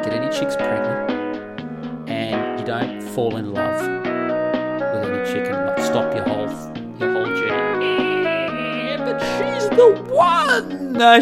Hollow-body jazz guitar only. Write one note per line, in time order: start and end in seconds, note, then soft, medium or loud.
0.00 0.57 E3 soft
0.00 0.57 F#3 medium
0.00 0.57 C#4 medium
0.00 0.57 B4 medium
0.59 2.29 G#3 medium
0.59 2.29 D#4 medium
0.59 2.29 F#4 medium
0.59 2.29 B4 medium
2.32 4.01 G#3 medium
2.32 4.02 E4 medium
2.32 4.02 F#4 medium
2.32 4.02 D#5 medium
4.04 5.74 B3 medium
4.04 5.74 F#4 medium
4.04 5.74 A#4 medium
4.04 5.74 D#5 medium
5.77 7.46 D#3 medium
5.77 7.46 D#4 medium
5.77 7.46 F#4 medium
5.77 7.46 C#5 medium
7.49 9.19 G#3 medium
7.49 9.19 D#4 medium
7.49 9.19 F#4 medium
7.49 9.19 B4 medium
9.21 10.91 B2 medium
9.21 10.91 B3 medium
9.21 10.91 D#4 medium
9.21 10.91 A#4 medium